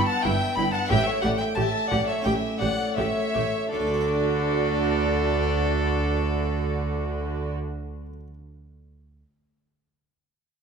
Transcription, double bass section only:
0.26 G1
0.58 G1
0.90 A1
1.23 A1
1.58 A1
1.92 A1
2.26 A1
2.62 A1
2.99 A1
3.36 A1
3.74 D2

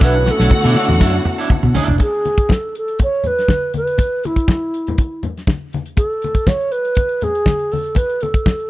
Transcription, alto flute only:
0.05 B4
0.31 A4
2.02 G#4
2.53 A4
2.78 A4
3.03 C#5
3.27 B4
3.77 B4
4.26 E4
5.97 A4
6.47 C#5
6.72 B4
7.23 G#4
7.72 A4
7.97 B4
8.22 A4

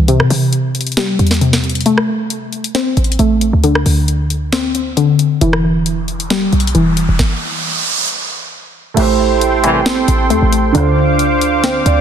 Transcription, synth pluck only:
0.08 C3
0.97 G3
1.41 C3
1.86 A3
2.75 C4
3.19 A3
3.64 D3
4.52 C4
4.97 D3
5.41 E3
6.30 G3
6.75 E3
8.97 A3
9.86 C4
10.30 A3
10.75 D3
11.64 C4

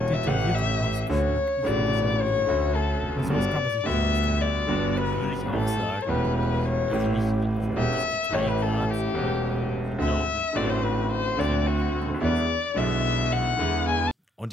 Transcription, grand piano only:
Already playing: E1 E2 E3 A3 C#4 G4
0.25 A1 A2 E3 A3 C#4 G4
1.09 D2 D3 A3 C#4 F#4
1.63 A1 A2 C#3 D3 A3 F#4
2.46 D2 D3 A3 C#4 F#4
3.09 E2
3.16 F2
3.23 F#2
3.30 G1 G2 D3 G3 B3 F#4
3.84 D2 D3 G3 B3 F#4
4.67 G1 G2 D3 G3 B3 F#4
5.31 F#1
5.39 G1
5.46 G#1
5.52 A1 A2 E3 A3 C#4 G4
6.06 E1 E2 E3 A3 C#4 G4
6.90 A1 A2 E3 A3 C#4 G4
7.56 C#1
7.62 D1
7.70 D#1
7.76 E1 E2 E3 A3 C#4 G4
8.31 A1 A2 E3 A3 C#4
8.35 G4
9.13 E1 E2 E3 A3 C#4 G4
9.98 D2 D3 A3 C4 F#4
10.53 A1 A2 D3 A3 C4
10.57 F#4
11.37 D2 D3 A3 C4 F#4
12.01 C#2
12.08 D2
12.14 D#2
12.21 E2 D3 E3 G#3 B3 E4
12.74 B1 B2 D3 G#3 B3
12.78 E4
13.57 E2 D3 E3 G#3 B3
13.61 E4

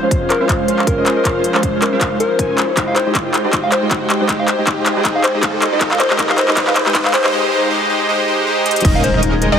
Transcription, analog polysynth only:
0.03 G#3 C#4 F4 C5 F5
0.41 G#3 C#4 F4 C5 F5
0.68 G#3 C#4 F4 C5 F5
0.98 G#3 C#4 F4 C5 D#5
1.25 G#3 C#4 F4 C5 F5
1.55 G#3 C#4 F4 C5 F5
1.93 G#3 C#4 F4 C5 F5
2.39 G#3 C#4 F4 C5 G#5
2.77 G#3 D#4 G4 C5 D#5
3.06 G#3 D#4 G4 C5 D#5
3.45 G#3 D#4 G4 C5 D#5
3.53 G#3 D#4 G4 C5 D#5
3.82 G#3 D#4 G4 C5 D#5
4.20 G#3 D#4 G4 C5 D#5
4.29 G#3 D#4 G4 C5 D#5
4.59 G#3 D#4 G4 C5 D#5
4.96 G#3 D#4 G4 C5 D#5
5.05 G#3 D#4 G4 C5 D#5
5.34 G#3 D#4 G4 C5 D#5
5.72 G#3 D#4 G4 C5 D#5
5.81 G#3 D#4 G4 C5 D#5
6.10 G#3 D#4 G4 C5 D#5
6.19 G#3 D#4 G4 C5 D#5
6.48 G#3 D#4 G4 C5 D#5
6.57 G#3 D#4 G4 C5 D#5
6.86 G#3 D#4 G4 C5 D#5
6.95 G#3 D#4 G4 C5 D#5
7.24 G#3 D#4 G4 C5 D#5
7.33 G#3 D#4 G4 C5 D#5
7.52 G#3 D#4 G4 C5 D#5
7.71 G#3 D#4 G4 C5 D#5
7.90 G#3 D#4 G4 C5 D#5
8.09 G#3 D#4 G4 C5 D#5
8.28 G#3 D#4 G4 C5 D#5
8.47 G#3 D#4 G4 C5 D#5
8.66 G#3 D#4 G4 C5 D#5
8.85 G#3 C#4 D#4 A#4 D#5
9.14 G#3 C#4 D#4 A#4 D#5
9.52 G#3 C#4 D#4 A#4 D#5

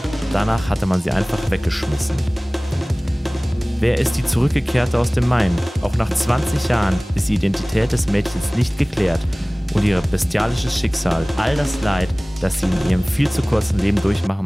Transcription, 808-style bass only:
0.04 G#1
0.58 G#1
0.76 B1
1.11 D#1
1.47 C#2
2.00 C#2
2.18 C#2
2.72 E2
2.90 C#2
3.43 C#2
3.61 C#2
4.15 G#1
4.32 C#2
4.86 C#2
5.04 C#2
5.58 E2
5.75 C#2
6.29 C#2
6.47 C#2
6.65 C#2
6.92 G#1
7.18 G#1
7.72 G#1
7.90 G#1
8.44 B1
8.61 G#1
9.15 G#1
9.33 G#1
9.86 D#1
10.04 G#1
10.58 G#1
10.75 G#1
11.29 B1
11.47 G#1
12.00 G#1
12.18 G#1
12.72 D#1
12.90 C#2
13.43 C#2
13.61 C#2
14.15 E2

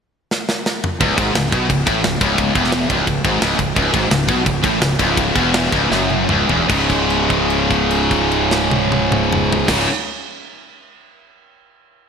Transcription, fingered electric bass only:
1.01 C#1
1.18 G#1
1.35 C#1
1.53 B1
1.70 C#1
1.87 A1
2.04 C#1
2.21 C#1
2.55 E1
2.90 C#1
3.07 C#1
3.24 G#1
3.42 C#1
3.59 C#1
3.76 C#1
3.94 G#1
4.10 C#1
4.29 B1
4.46 C#1
4.64 A1
4.81 C#1
4.99 C#1
5.36 E1
5.72 C#1
5.91 F#1
6.31 C#1
6.50 E1
6.69 C#1
9.68 C#1

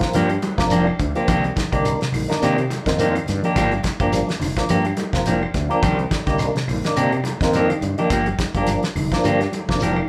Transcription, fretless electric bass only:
0.16 G2
0.58 F1
0.99 D2
1.28 C2
1.73 C2
2.14 A#1
2.42 C3
2.86 F2
3.29 G2
3.57 G1
4.00 G1
4.41 F1
4.70 G2
5.13 F1
5.55 D2
5.83 C2
6.27 C2
6.69 A#1
6.98 C3
7.41 F2
7.82 G2
8.11 G1
8.55 G1
8.95 F1
9.24 G2
9.69 F1

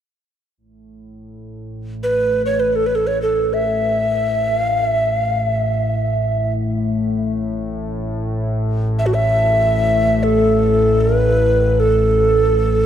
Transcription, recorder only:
2.03 B4
2.46 C#5
2.60 B4
2.73 A4 B4
2.86 B4
2.95 A4
3.07 C#5
3.22 A4
3.53 E5
4.59 F5
4.87 E5
5.19 F5
5.47 E5
8.99 E5
9.06 F#4
9.14 E5
10.23 A4
11.01 B4
11.80 A4

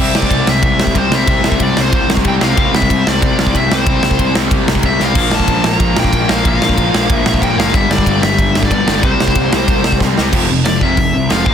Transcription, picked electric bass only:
Already playing: C2
0.15 C2
0.31 C2
0.48 C2
0.63 C2
0.80 C2
0.95 C2
1.11 C2
1.28 C2
1.44 C2
1.61 C2
1.78 C2
1.93 C2
2.09 C2
2.26 C2
2.42 C2
2.58 C2
2.75 C2
2.90 C2
3.07 C2
3.23 C2
3.39 C2
3.55 C2
3.71 C2
3.87 C2
4.03 C2
4.19 C2
4.35 C2
4.51 C2
4.68 C2
4.83 C2
5.00 C2
5.16 A#1
5.33 A#1
5.49 A#1
5.64 A#1
5.80 A#1
5.97 A#1
6.13 A#1
6.30 A#1
6.45 A#1
6.62 A#1
6.78 A#1
6.95 A#1
7.10 A#1
7.26 A#1
7.43 A#1
7.57 F#1
7.74 G1
7.89 G1
8.06 G1
8.23 G1
8.39 G1
8.55 G1
8.71 G1
8.87 G1
9.03 C2
9.20 C2
9.36 C2
9.52 C2
9.69 C2
9.84 C2
10.00 C2
10.18 C2
10.33 F1
10.50 F1
10.66 F1
10.97 F1
11.14 C2
11.30 F1
11.46 A#1

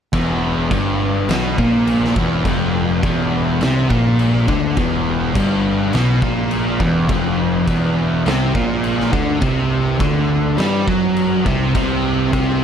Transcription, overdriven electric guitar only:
0.13 E2
0.71 G2
1.29 B2
1.58 A#2
2.18 E2
2.47 F2
3.05 E2
3.61 C3
3.90 A#2
4.48 D3
4.77 E2
5.36 G2
5.94 B2
6.23 A#2
6.81 E2
7.11 F2
7.68 E2
8.26 C3
8.55 A#2
9.13 D3
9.40 C3
10.01 D3
10.58 G3
10.88 F#3
11.47 C3
11.75 C3
12.33 C3

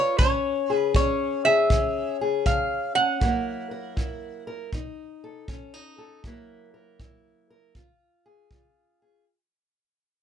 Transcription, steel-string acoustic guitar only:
Already playing: C#3 F4
0.19 C#3 C#4
0.70 G#4
0.95 C#3 C#4
1.46 G#4
1.71 C#3 C#4
2.21 G#4
2.46 C#3
2.96 C#4
3.20 F#2 F#3 A#3 E4 A#4
3.71 A#4
3.96 F#2 E4
4.47 A#4
4.74 B2 D#4
5.24 A4
5.48 B2 C#4
5.74 D#4
5.98 A4
6.24 F#2 F#3 A#3 E4 A#4
6.74 A#4
7.00 F#2 E4
7.50 A#4
7.76 C#3 F4
8.26 G#4
8.51 C#3 F4
9.02 G#4

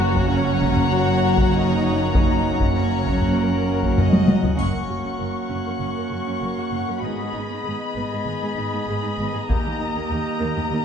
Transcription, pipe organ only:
Already playing: A#3 C#4 F#4 F#5
4.56 A#3 C#4 F#4 F#5
7.04 B3 D#4 G#4 D#5
9.49 A#3 G4

